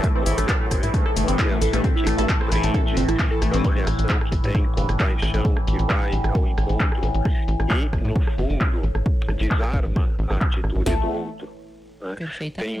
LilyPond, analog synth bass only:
\new Staff \with { instrumentName = "Analog synth bass" } { \clef bass \time 4/4 \key c \mixolydian \tempo 4 = 133 r8 a,,16 a,,16 r8 a,,16 a,16 r8 g,,16 g,,16 r8 a,,16 a,,16 | r8 a,,16 a,,16 r8 a,,16 a,,16 r8 g,,16 a,,16 r8 a,,16 a,,16 | r8 a,,16 a,,16 r8 a,,16 a,16 r8 g,,16 g,,16 r8 a,,16 a,,16 | r8 a,,16 a,,16 r8 a,,16 a,,16 r8 a,,16 a,,16 r8 a,,16 a,,16 |
r8 a,,16 a,,16 r8 a,,16 a,16 r8 g,,16 g,,16 r8 a,,16 a,,16 | r8 a,,16 a,,16 r8 a,,16 a,,16 r8 a,,16 a,,16 r8 a,,16 a,,16 | a,,8 r2. r8 | }